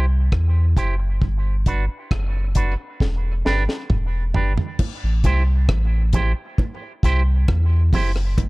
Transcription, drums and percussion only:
0.32 kick loud
0.32 cross-stick medium
0.77 kick medium
0.77 closed hi-hat medium
1.22 kick loud
1.66 kick medium
1.66 closed hi-hat medium
2.11 kick loud
2.11 cross-stick loud
2.55 kick medium
2.55 closed hi-hat medium
3.00 kick medium
3.00 snare soft
3.46 snare medium
3.69 snare medium
3.90 kick loud
3.90 mid tom medium
4.34 floor tom medium
4.58 floor tom medium
4.79 kick loud
4.79 crash loud
4.79 high bongo medium
5.24 kick medium
5.24 closed hi-hat medium
5.24 high bongo medium
5.69 kick loud
5.69 cross-stick loud
6.13 kick medium
6.13 closed hi-hat medium
6.13 high bongo soft
6.13 low bongo medium
6.58 kick loud
6.58 high bongo medium
7.03 kick loud
7.03 closed hi-hat medium
7.48 kick loud
7.48 cross-stick loud
7.48 high bongo medium
7.93 kick loud
7.93 open hi-hat medium
7.93 low bongo medium
8.16 cross-stick medium
8.38 kick loud
8.38 hi-hat pedal medium
8.38 high bongo medium

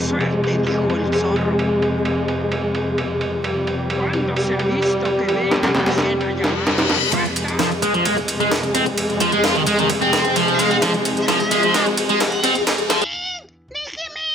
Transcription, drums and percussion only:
0.10 closed hi-hat soft
0.20 closed hi-hat soft
0.20 ride medium
0.33 closed hi-hat soft
0.44 closed hi-hat medium
0.44 ride medium
0.56 closed hi-hat soft
0.67 closed hi-hat soft
0.67 ride medium
0.90 closed hi-hat medium
0.90 ride medium
1.02 closed hi-hat soft
1.13 closed hi-hat soft
1.13 ride medium
1.25 closed hi-hat soft
1.36 closed hi-hat medium
1.36 ride medium
1.48 closed hi-hat soft
1.59 closed hi-hat soft
1.59 ride medium
1.71 closed hi-hat soft
1.82 closed hi-hat medium
1.82 ride medium
1.94 closed hi-hat soft
2.05 ride medium
2.17 closed hi-hat soft
2.28 closed hi-hat medium
2.28 ride medium
2.40 closed hi-hat soft
2.52 closed hi-hat soft
2.52 ride medium
2.64 closed hi-hat soft
2.75 closed hi-hat medium
2.75 ride medium
2.87 closed hi-hat soft
2.98 closed hi-hat soft
2.98 ride medium
3.10 closed hi-hat soft
3.21 closed hi-hat medium
3.21 ride medium
3.33 closed hi-hat soft
3.44 closed hi-hat soft
3.44 ride medium
3.56 closed hi-hat soft
3.67 closed hi-hat medium
3.67 ride medium
3.79 closed hi-hat soft
3.90 closed hi-hat soft
3.90 ride medium
4.02 closed hi-hat soft
4.13 closed hi-hat medium
4.13 ride medium
4.25 closed hi-hat soft
4.37 closed hi-hat soft
4.37 ride medium
4.48 closed hi-hat soft
4.59 closed hi-hat medium
4.59 ride medium
4.71 closed hi-hat soft
4.82 ride medium
4.94 closed hi-hat soft
5.05 closed hi-hat medium
5.05 ride medium
5.17 closed hi-hat soft
5.29 closed hi-hat soft
5.29 ride medium
5.41 closed hi-hat soft
5.51 snare medium
5.51 closed hi-hat medium
5.51 ride medium
5.63 snare medium
5.63 ride medium
5.75 snare loud
5.75 ride medium
5.86 snare loud
5.86 ride medium
5.98 snare medium
5.98 closed hi-hat medium
5.98 ride medium
6.10 closed hi-hat soft
6.21 closed hi-hat soft
6.21 ride medium
6.33 closed hi-hat soft
6.44 snare loud
6.44 closed hi-hat medium
6.44 ride medium
6.56 closed hi-hat soft
6.67 snare medium
6.67 closed hi-hat soft
6.67 ride medium
6.78 snare loud
6.78 ride medium
6.90 snare loud
6.90 closed hi-hat medium
6.90 ride medium
7.02 closed hi-hat soft
7.13 kick loud
7.13 closed hi-hat soft
7.13 ride medium
7.26 closed hi-hat soft
7.36 closed hi-hat medium
7.36 ride medium
7.48 closed hi-hat soft
7.59 snare loud
7.59 closed hi-hat soft
7.59 ride medium
7.72 closed hi-hat soft
7.82 kick medium
7.82 closed hi-hat medium
7.82 ride medium
7.94 closed hi-hat soft
8.05 closed hi-hat soft
8.05 ride medium
8.17 kick medium
8.17 closed hi-hat soft
8.28 closed hi-hat medium
8.28 ride medium
8.40 closed hi-hat soft
8.51 snare loud
8.51 closed hi-hat soft
8.51 ride medium
8.63 closed hi-hat soft
8.75 closed hi-hat medium
8.75 ride medium
8.86 kick medium
8.86 closed hi-hat soft
8.98 closed hi-hat soft
8.98 ride medium
9.10 closed hi-hat soft
9.20 kick medium
9.20 closed hi-hat medium
9.20 ride medium
9.32 closed hi-hat soft
9.44 snare loud
9.44 closed hi-hat soft
9.44 ride medium
9.55 kick medium
9.55 closed hi-hat soft
9.67 closed hi-hat medium
9.67 ride medium
9.79 closed hi-hat soft
9.90 kick loud
9.90 closed hi-hat soft
9.90 ride medium
10.02 closed hi-hat soft
10.13 snare loud
10.13 closed hi-hat medium
10.13 ride medium
10.25 kick medium
10.25 closed hi-hat soft
10.36 closed hi-hat soft
10.36 ride medium
10.48 closed hi-hat soft
10.59 closed hi-hat medium
10.59 ride medium
10.71 closed hi-hat soft
10.82 snare soft
10.82 closed hi-hat soft
10.82 ride medium
10.94 closed hi-hat soft
11.05 closed hi-hat medium
11.05 ride medium
11.17 closed hi-hat soft
11.28 snare medium
11.28 closed hi-hat soft
11.28 ride medium
11.40 closed hi-hat soft
11.51 closed hi-hat medium
11.51 ride medium
11.63 closed hi-hat soft
11.74 snare medium
11.74 closed hi-hat soft
11.74 ride medium
11.86 closed hi-hat soft
11.97 closed hi-hat medium
11.97 ride medium
12.09 closed hi-hat soft
12.20 snare medium
12.20 closed hi-hat soft
12.20 ride medium
12.32 closed hi-hat soft
12.44 closed hi-hat medium
12.44 ride medium
12.55 closed hi-hat soft
12.67 snare medium
12.67 closed hi-hat soft
12.67 ride medium
12.78 closed hi-hat soft
12.90 snare medium
12.90 closed hi-hat medium
12.90 ride medium

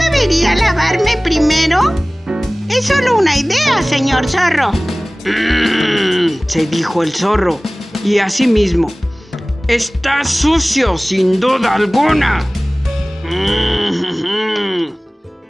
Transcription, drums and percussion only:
0.12 kick soft
0.12 ride medium
0.58 kick soft
0.58 hi-hat pedal soft
0.58 ride medium
1.04 kick soft
1.04 ride medium
1.51 kick soft
1.51 hi-hat pedal medium
1.51 ride medium
1.81 ride soft
1.97 kick soft
1.97 ride medium
2.43 kick soft
2.43 hi-hat pedal medium
2.43 ride medium
2.74 ride soft
2.89 kick soft
2.89 ride medium
3.35 kick soft
3.35 hi-hat pedal medium
3.35 ride medium
3.81 kick soft
3.81 snare soft
3.81 ride medium
4.11 kick medium
4.27 kick soft
4.27 hi-hat pedal medium
4.27 ride medium
4.57 ride soft
4.73 snare loud
4.89 snare loud
5.04 snare soft
5.19 hi-hat pedal medium
5.35 snare soft
5.50 kick medium
5.65 snare medium
5.80 high tom loud
5.96 snare medium
6.11 hi-hat pedal medium
6.27 snare medium
6.42 kick medium
6.57 snare medium
6.73 snare medium
6.88 snare soft
7.03 hi-hat pedal medium
7.19 snare soft
7.34 kick medium
7.49 snare soft
7.65 snare loud
7.80 snare medium
7.95 snare loud
7.95 hi-hat pedal medium
8.41 snare loud
8.57 kick medium
8.72 kick medium
8.88 snare soft
8.88 hi-hat pedal medium
9.03 kick medium
9.33 high tom medium
9.49 kick medium
9.64 kick medium
9.79 snare soft
9.79 hi-hat pedal medium
9.95 kick medium
10.25 floor tom loud
10.41 kick medium
10.56 kick medium
10.70 snare soft
10.70 hi-hat pedal medium
10.86 kick medium
11.17 snare soft
11.32 snare soft
11.47 snare medium
11.63 snare loud
11.63 hi-hat pedal medium
11.78 snare soft
11.94 snare loud
12.09 kick medium
12.09 crash medium
12.39 snare soft
12.55 kick soft
12.55 snare soft
12.55 hi-hat pedal medium
12.55 ride medium
12.85 kick medium
12.85 crash medium
13.31 ride soft
13.47 kick soft
13.47 hi-hat pedal medium
13.47 ride medium

